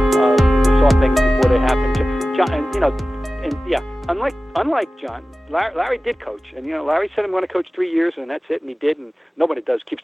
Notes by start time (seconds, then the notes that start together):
Already playing: C4 G#4
0.12 G#4, closed hi-hat
0.38 F1 C4, kick
0.65 G#4, closed hi-hat
0.90 C4, kick
1.16 D#1 D#5, closed hi-hat
1.42 F1 C4, kick
1.68 G#4, closed hi-hat
1.94 C4, kick
2.20 G#4, closed hi-hat
2.46 C4, kick
2.72 G#1 G#4, closed hi-hat
2.99 C4, kick
3.24 D#5, closed hi-hat
3.51 G#1 C4, kick
3.76 G#4, closed hi-hat
4.02 C4, kick
4.29 G#4, closed hi-hat
4.55 C4, kick
4.81 G#4, closed hi-hat
5.07 C2 C4, kick
5.33 D#5, closed hi-hat
5.59 G#1 C4, kick
5.84 G#4, closed hi-hat
6.11 C4, kick
6.37 C2 G#4, closed hi-hat
6.63 C4, kick
6.89 G#4, closed hi-hat
7.15 G#2 C4, kick
7.42 D#2 D#5, closed hi-hat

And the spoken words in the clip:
Uh, saw things before they happened. John, and you know, and yeah, unlike unlike John, Larry, Larry did coach, and you know, Larry said I'm going to coach three years, and that's it, and he did, and nobody does keeps